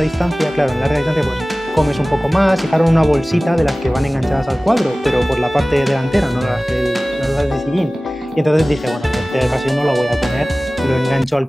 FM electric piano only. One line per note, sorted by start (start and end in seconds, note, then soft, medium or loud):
0.00 0.27 B3 medium
0.00 0.27 D4 medium
0.00 0.27 F#4 medium
0.00 0.28 G4 medium
0.41 1.18 B3 medium
0.41 1.18 D4 medium
0.41 1.19 F#4 medium
0.41 1.19 G4 medium
1.67 1.76 B3 medium
1.67 1.78 D4 medium
1.67 1.78 F#4 medium
1.67 1.78 G4 medium
1.78 2.46 B3 medium
1.78 2.46 C#4 medium
1.78 2.46 E4 medium
1.78 2.46 G4 medium
2.59 3.00 B3 medium
2.59 3.00 C#4 medium
2.59 3.00 E4 medium
2.59 3.00 G4 medium
3.14 3.35 B3 medium
3.14 3.35 C#4 medium
3.14 3.35 E4 medium
3.14 3.35 G4 loud
3.41 3.62 B3 medium
3.41 3.62 C#4 medium
3.41 3.62 E4 medium
3.41 3.63 G4 loud
3.68 4.09 B3 loud
3.68 4.09 C#4 loud
3.68 4.09 E4 loud
3.68 4.09 G4 loud
4.23 4.63 B3 medium
4.23 4.64 D4 medium
4.23 4.64 F#4 medium
4.23 4.64 A4 medium
4.78 5.55 B3 medium
4.78 5.55 D4 medium
4.78 5.55 F#4 medium
4.78 4.86 G4 medium
4.85 5.59 A4 medium
6.04 6.13 B3 medium
6.04 6.14 D4 medium
6.04 6.14 F#4 medium
6.04 6.14 A4 medium
6.14 6.82 B3 medium
6.14 6.82 C#4 medium
6.14 6.82 E4 medium
6.14 6.83 G4 medium
6.96 7.36 B3 medium
6.96 7.36 C#4 medium
6.96 7.37 E4 medium
6.96 7.37 G4 medium
7.50 7.71 B3 loud
7.50 7.71 C#4 loud
7.50 7.72 E4 loud
7.50 7.72 G4 loud
7.78 7.98 B3 medium
7.78 7.99 C#4 medium
7.78 7.99 E4 medium
7.78 7.99 G4 loud
8.05 8.45 B3 loud
8.05 8.45 C#4 loud
8.05 8.46 E4 loud
8.05 8.46 G4 loud
8.59 8.80 A3 loud
8.59 8.80 C#4 medium
8.59 8.81 D4 medium
8.59 8.81 F#4 loud
8.86 9.15 A3 medium
8.86 9.15 C#4 medium
8.86 9.15 D4 medium
8.86 9.16 F#4 medium
9.31 9.94 A3 medium
9.31 9.94 C#4 medium
9.31 9.95 D4 medium
9.31 9.95 F#4 loud
10.23 10.63 A3 medium
10.23 10.63 C#4 medium
10.23 10.64 D4 medium
10.23 10.64 F#4 loud
10.77 10.98 G3 medium
10.77 10.99 B3 medium
10.77 10.99 D4 medium
10.77 10.99 F#4 medium
11.05 11.24 G3 medium
11.05 11.24 B3 medium
11.05 11.24 D4 medium
11.05 11.24 F#4 medium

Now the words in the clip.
distancia, claro, en larga distancia pues comes un poco más y dejaron una bolsita de las que van enganchadas al cuadro, pero por la parte delantera, no las, del, no las de sillín. Y entonces dije, bueno, en esta ocasión no lo voy a poner, lo engancho al